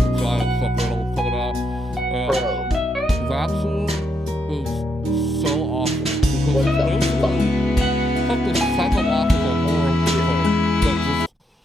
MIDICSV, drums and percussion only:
0, 0, Header, 1, 2, 480
1, 0, Start_track
1, 0, Tempo, 779221
1, 1907, Time_signature, 4, 2, 24, 8
1, 3834, Tempo, 768246
1, 6984, End_track
2, 0, Start_track
2, 0, Title_t, "Drums"
2, 0, Note_on_c, 9, 42, 53
2, 59, Note_off_c, 9, 42, 0
2, 234, Note_on_c, 9, 42, 46
2, 295, Note_off_c, 9, 42, 0
2, 474, Note_on_c, 9, 42, 56
2, 482, Note_on_c, 9, 37, 82
2, 536, Note_off_c, 9, 42, 0
2, 543, Note_off_c, 9, 37, 0
2, 714, Note_on_c, 9, 42, 46
2, 775, Note_off_c, 9, 42, 0
2, 952, Note_on_c, 9, 42, 67
2, 1014, Note_off_c, 9, 42, 0
2, 1187, Note_on_c, 9, 42, 41
2, 1248, Note_off_c, 9, 42, 0
2, 1426, Note_on_c, 9, 42, 57
2, 1433, Note_on_c, 9, 37, 72
2, 1488, Note_off_c, 9, 42, 0
2, 1495, Note_off_c, 9, 37, 0
2, 1667, Note_on_c, 9, 36, 57
2, 1670, Note_on_c, 9, 42, 40
2, 1729, Note_off_c, 9, 36, 0
2, 1731, Note_off_c, 9, 42, 0
2, 1905, Note_on_c, 9, 36, 81
2, 1908, Note_on_c, 9, 42, 64
2, 1967, Note_off_c, 9, 36, 0
2, 1969, Note_off_c, 9, 42, 0
2, 2144, Note_on_c, 9, 42, 50
2, 2205, Note_off_c, 9, 42, 0
2, 2385, Note_on_c, 9, 42, 58
2, 2393, Note_on_c, 9, 37, 84
2, 2447, Note_off_c, 9, 42, 0
2, 2454, Note_off_c, 9, 37, 0
2, 2625, Note_on_c, 9, 42, 53
2, 2686, Note_off_c, 9, 42, 0
2, 2868, Note_on_c, 9, 42, 64
2, 2930, Note_off_c, 9, 42, 0
2, 3110, Note_on_c, 9, 42, 46
2, 3172, Note_off_c, 9, 42, 0
2, 3355, Note_on_c, 9, 42, 54
2, 3362, Note_on_c, 9, 37, 72
2, 3416, Note_off_c, 9, 42, 0
2, 3424, Note_off_c, 9, 37, 0
2, 3605, Note_on_c, 9, 38, 42
2, 3667, Note_off_c, 9, 38, 0
2, 3728, Note_on_c, 9, 38, 66
2, 3790, Note_off_c, 9, 38, 0
2, 3837, Note_on_c, 9, 36, 83
2, 3839, Note_on_c, 9, 49, 76
2, 3900, Note_off_c, 9, 36, 0
2, 3901, Note_off_c, 9, 49, 0
2, 4082, Note_on_c, 9, 51, 48
2, 4144, Note_off_c, 9, 51, 0
2, 4321, Note_on_c, 9, 51, 62
2, 4328, Note_on_c, 9, 38, 91
2, 4383, Note_off_c, 9, 51, 0
2, 4391, Note_off_c, 9, 38, 0
2, 4564, Note_on_c, 9, 51, 54
2, 4627, Note_off_c, 9, 51, 0
2, 4799, Note_on_c, 9, 51, 65
2, 4800, Note_on_c, 9, 36, 69
2, 4861, Note_off_c, 9, 51, 0
2, 4862, Note_off_c, 9, 36, 0
2, 5044, Note_on_c, 9, 51, 47
2, 5107, Note_off_c, 9, 51, 0
2, 5280, Note_on_c, 9, 51, 63
2, 5287, Note_on_c, 9, 38, 83
2, 5342, Note_off_c, 9, 51, 0
2, 5350, Note_off_c, 9, 38, 0
2, 5518, Note_on_c, 9, 36, 61
2, 5519, Note_on_c, 9, 51, 53
2, 5580, Note_off_c, 9, 36, 0
2, 5581, Note_off_c, 9, 51, 0
2, 5752, Note_on_c, 9, 51, 72
2, 5756, Note_on_c, 9, 36, 90
2, 5814, Note_off_c, 9, 51, 0
2, 5818, Note_off_c, 9, 36, 0
2, 5990, Note_on_c, 9, 51, 56
2, 6052, Note_off_c, 9, 51, 0
2, 6228, Note_on_c, 9, 51, 71
2, 6236, Note_on_c, 9, 38, 88
2, 6291, Note_off_c, 9, 51, 0
2, 6298, Note_off_c, 9, 38, 0
2, 6469, Note_on_c, 9, 51, 53
2, 6532, Note_off_c, 9, 51, 0
2, 6702, Note_on_c, 9, 51, 76
2, 6707, Note_on_c, 9, 36, 79
2, 6765, Note_off_c, 9, 51, 0
2, 6770, Note_off_c, 9, 36, 0
2, 6943, Note_on_c, 9, 51, 55
2, 6984, Note_off_c, 9, 51, 0
2, 6984, End_track
0, 0, End_of_file